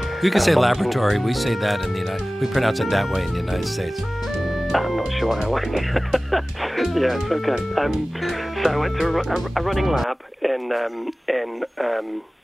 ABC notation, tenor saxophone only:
X:1
M:4/4
L:1/8
Q:"Swing" 1/4=167
K:Cmix
V:1 name="Tenor saxophone"
B2 _A2 _G2 G B- | B2 A2 G2 G B- | B2 A2 G2 B d- | d2 c2 c2 z2 |
z4 z F E ^G | A3 z2 F E G | A3 z4 z |]